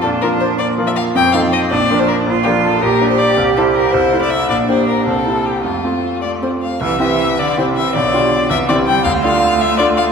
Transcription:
<<
  \new Staff \with { instrumentName = "Violin" } { \time 6/8 \key f \major \tempo 4. = 108 a'8 bes'8 c''8 d''8. e''16 f''8 | g''8 f''8 ees''8 d''8. c''16 bes'8 | r8 g'8 a'8 bes'8. c''16 d''8 | r8 a'8 bes'8 c''8. d''16 e''8 |
d''8 c''8 bes'8 a'4 g'8 | f'4. d''8 c''8 f''8 | \key c \major e''8 e''4 d''8 c''8 e''8 | d''4. e''8 d''8 g''8 |
f''8 f''4 e''8 d''8 f''8 | }
  \new Staff \with { instrumentName = "Grand piano" } { \time 6/8 \key f \major bes,8 <f f' bes'>4. <f f' bes'>4 | f,8 <f ees' a'>4 bes,,8 <f d' bes'>4 | bes,,8 <f d' bes'>4 bes,,8 <g d' d''>4 | c,8 <g e' c''>4 c,8 <a e' c''>4 |
bes,,8 <bes d' g'>4 c,8 <bes e' g'>4 | f,8 <a c' f'>4. <a c' f'>4 | \key c \major c,8 <c' e' g'>4. <c' e' g'>4 | b,,8 <d' f' g'>4 c,8 <c' e' g'>4 |
d,8 <a d' f'>4. <a d' f'>4 | }
  \new Staff \with { instrumentName = "Cello" } { \time 6/8 \key f \major d'4. bes4. | c'4. d'4. | f'4. g'4.~ | g'4. e'4. |
d'4. c'4. | a2~ a16 r8. | \key c \major e8 e4 d8 c8 e8 | d4. e8 d8 g8 |
a2. | }
>>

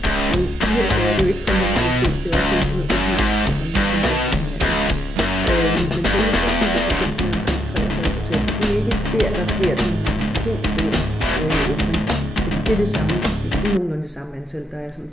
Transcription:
<<
  \new Staff \with { instrumentName = "Distorted electric guitar" } { \clef bass \time 4/4 \key cis \minor \tempo 4 = 105 cis,8 cis,8 fis,8 gis,8 cis,8 g,8 b,8 cis,8 | cis,8 cis,8 fis,8 gis,8 cis,8 g,8 b,8 cis,8 | cis,8 cis,8 fis,8 gis,8 cis,8 g,8 e,4 | <cis, gis, cis>16 <cis, gis,>16 <cis, gis,>16 <cis, gis,>16 <cis, gis,>8 <cis, gis,>16 <cis, gis,>16 <cis, gis,>8 <cis, gis,>16 <cis, gis,>16 <cis, gis,>8 <cis, gis,>16 <cis, gis,>16 |
<cis, gis,>16 <cis, gis,>16 <cis, gis,>16 <cis, gis,>16 <cis, gis,>8 <cis, gis,>16 <cis, gis,>16 <cis, gis,>8 <cis, gis,>16 <cis, gis,>16 <cis, gis,>8 <e, b, e>16 <e, b,>16 | <cis, gis, cis>16 <cis, gis,>16 <cis, gis,>16 <cis, gis,>16 <cis, gis,>8 <cis, gis,>16 <cis, gis,>16 <cis, gis,>8 <cis, gis,>16 <cis, gis,>16 <cis, gis,>8 <cis, gis,>16 <cis, gis,>16 | }
  \new Staff \with { instrumentName = "Distorted electric guitar" } { \clef bass \time 4/4 \key cis \minor cis,8 cis,8 fis,8 gis,8 cis,8 g,8 b,8 cis,8 | cis,8 cis,8 fis,8 gis,8 cis,8 g,8 b,8 cis,8 | cis,8 cis,8 fis,8 gis,8 cis,8 g,8 e,4 | <cis, gis, cis>16 <cis, gis,>16 <cis, gis,>16 <cis, gis,>16 <cis, gis,>8 <cis, gis,>16 <cis, gis,>16 <cis, gis,>8 <cis, gis,>16 <cis, gis,>16 <cis, gis,>8 <cis, gis,>16 <cis, gis,>16 |
<cis, gis,>16 <cis, gis,>16 <cis, gis,>16 <cis, gis,>16 <cis, gis,>8 <cis, gis,>16 <cis, gis,>16 <cis, gis,>8 <cis, gis,>16 <cis, gis,>16 <cis, gis,>8 <e, b, e>16 <e, b,>16 | <cis, gis, cis>16 <cis, gis,>16 <cis, gis,>16 <cis, gis,>16 <cis, gis,>8 <cis, gis,>16 <cis, gis,>16 <cis, gis,>8 <cis, gis,>16 <cis, gis,>16 <cis, gis,>8 <cis, gis,>16 <cis, gis,>16 | }
  \new Staff \with { instrumentName = "Analog synth bass" } { \clef bass \time 4/4 \key cis \minor cis,,8 cis,,8 fis,,8 gis,,8 cis,,8 g,,8 b,,8 cis,,8 | cis,,8 cis,,8 fis,,8 gis,,8 cis,,8 g,,8 b,,8 cis,,8 | cis,,8 cis,,8 fis,,8 gis,,8 cis,,8 g,,8 e,,4 | cis,,8 cis,,8 cis,8 cis,,8 cis,,8 b,,8 cis,,8 cis,,8 |
cis,,8 cis,,8 cis,,8 cis,,8 cis,,8 cis,,8 cis,,8 e,,8 | cis,,8 cis,,8 cis,8 cis,,8 cis,,8 b,,8 cis,,8 cis,,8 | }
  \new DrumStaff \with { instrumentName = "Drums" } \drummode { \time 4/4 <bd cymr>8 <bd cymr>8 <cymr sn>8 <bd cymr>8 <bd cymr>8 <bd cymr>8 <cymr sn>8 <bd cymr>8 | <bd cymr>8 <bd cymr>8 <cymr sn>8 <bd cymr>8 <bd cymr>8 <bd cymr>8 <cymr sn>8 <bd cymr>8 | <bd cymr>8 <bd cymr>8 <cymr sn>8 <bd cymr>8 sn16 sn16 sn16 sn16 sn16 sn16 sn16 sn16 | <bd rb>8 bd16 bd16 <rb sn>8 bd8 <bd rb>8 bd16 bd16 <rb sn>8 bd8 |
<bd rb>8 bd16 bd16 <rb sn>8 bd8 <bd rb>8 bd16 bd16 <rb sn>8 bd8 | rb8 bd16 bd16 <rb sn>8 bd8 <bd rb>8 bd16 bd16 <rb sn>8 bd8 | }
>>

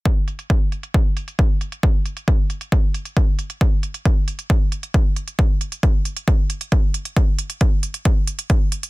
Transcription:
\new DrumStaff \with { instrumentName = "Drums" } \drummode { \time 4/4 \tempo 4 = 135 <hh bd>8 hh16 hh16 <hh bd>8 hh16 hh16 <hh bd>8 hh16 hh16 <hh bd>8 hh16 hh16 | <hh bd>8 hh16 hh16 <hh bd>8 hh16 hh16 <hh bd>8 hh16 hh16 <hh bd>8 hh16 hh16 | <hh bd>8 hh16 hh16 <hh bd>8 hh16 hh16 <hh bd>8 hh16 hh16 <hh bd>8 hh16 hh16 | <hh bd>8 hh16 hh16 <hh bd>8 hh16 hh16 <hh bd>8 hh16 hh16 <hh bd>8 hh16 hh16 |
<hh bd>8 hh16 hh16 <hh bd>8 hh16 hh16 <hh bd>8 hh16 hh16 <hh bd>8 hh16 hh16 | }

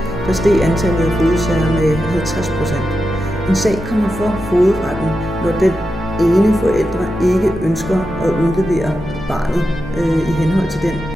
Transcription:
<<
  \new Staff \with { instrumentName = "Pipe organ" } { \time 4/4 \key d \minor \tempo 4 = 65 bes'4 d''4 c''4. bes'8 | a'2. r4 | <f a d'>4 g'16 bes'16 d''8 c''8 bes'4. | }
  \new Staff \with { instrumentName = "Pipe organ" } { \clef bass \time 4/4 \key d \minor <bes,, bes, f a d'>2 <g,, g, e bes d'>2 | <a,, a, e a cis'>1 | <d,, d,>1 | }
>>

